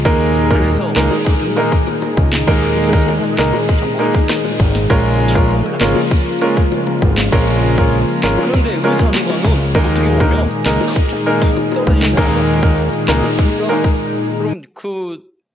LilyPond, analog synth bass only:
\new Staff \with { instrumentName = "Analog synth bass" } { \clef bass \time 4/4 \key ees \dorian \tempo 4 = 99 ees,4~ ees,16 r16 des,16 r4. r16 des,8 | ees,4~ ees,16 r16 des,16 r4. r16 aes,,8 | bes,,4~ bes,,16 r16 aes,,16 r4. r16 aes,,8 | bes,,4~ bes,,16 r16 aes,,16 r4. r16 des,8 |
ees,4~ ees,16 r16 des,16 r4. r16 des,8 | ees,4~ ees,16 r16 des,16 r2 r16 | }